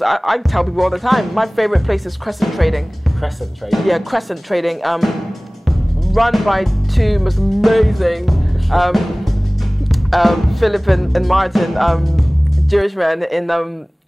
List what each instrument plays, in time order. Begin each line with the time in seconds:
0.45 kick, closed hi-hat
0.80 closed hi-hat
0.97 closed hi-hat
1.10 snare, closed hi-hat
1.31 closed hi-hat
1.44 closed hi-hat
1.62 closed hi-hat
1.75 kick, closed hi-hat
1.95 closed hi-hat
2.09 closed hi-hat
2.29 closed hi-hat
2.40 snare, closed hi-hat
2.61 kick
2.74 closed hi-hat
2.93 closed hi-hat
3.06 kick, closed hi-hat
3.41 closed hi-hat
3.58 closed hi-hat
3.71 snare, closed hi-hat
4.05 closed hi-hat
4.23 closed hi-hat
4.36 closed hi-hat
4.56 closed hi-hat
4.70 closed hi-hat
4.90 closed hi-hat
5.01 snare, closed hi-hat
5.35 closed hi-hat
5.54 closed hi-hat
5.67 fingered electric bass E1, kick, closed hi-hat
5.88 closed hi-hat
6.02 closed hi-hat
6.18 closed hi-hat
6.33 snare
6.53 muted fingered electric bass stroke
6.66 fingered electric bass G1, closed hi-hat
6.84 closed hi-hat
6.97 kick, closed hi-hat
7.17 closed hi-hat
7.30 closed hi-hat
7.51 closed hi-hat
7.64 snare
7.82 kick, closed hi-hat
7.95 closed hi-hat
8.15 closed hi-hat
8.28 fingered electric bass E1, kick, closed hi-hat
8.49 closed hi-hat
8.62 closed hi-hat
8.79 closed hi-hat
8.94 snare
9.13 muted fingered electric bass stroke, closed hi-hat
9.26 fingered electric bass G1, closed hi-hat
9.45 closed hi-hat
9.58 snare, closed hi-hat
9.78 closed hi-hat
9.91 kick, closed hi-hat
10.12 closed hi-hat
10.25 snare
10.43 kick, closed hi-hat
10.56 closed hi-hat
10.75 closed hi-hat
10.89 fingered electric bass B1, kick, closed hi-hat
11.10 closed hi-hat
11.23 closed hi-hat
11.40 closed hi-hat
11.55 snare
11.74 muted fingered electric bass stroke, closed hi-hat
11.87 fingered electric bass D2, closed hi-hat
12.05 closed hi-hat
12.19 kick, closed hi-hat
12.52 closed hi-hat
12.73 closed hi-hat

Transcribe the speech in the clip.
I, I tell people all the time. My favorite place is Crescent Trading. Crescent trading. Yeah, Crescent Trading. Um, run by two most amazing um, um, Philip and, and Martin, um, Jewish men in um,